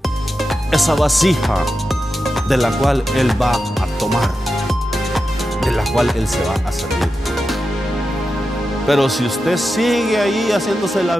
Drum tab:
HH |xxoxxxoxxxoxxxox|xxoxxxoxxxoxxxox|xxoxxxoxxxoxxxox|xxoxxxoxxxoxxxox|
SH |x-xxx-xxx-xxx-xx|x-xxx-xxx-xxx-xx|x-xxx-xxx-xxx-xx|x-xxx-xxx-xxx-xx|
CP |----x-------x---|----x-------x---|----x-------x---|----x-------x---|
SD |----------------|----------------|----------------|----------------|
BD |o---o---o---o---|o---o---o---o---|o---o---o---o---|o---o---o---o---|

HH |o---------------|----------------|
SH |----------------|----------------|
CP |----------------|----------------|
SD |o---------------|----------------|
BD |----------------|----------------|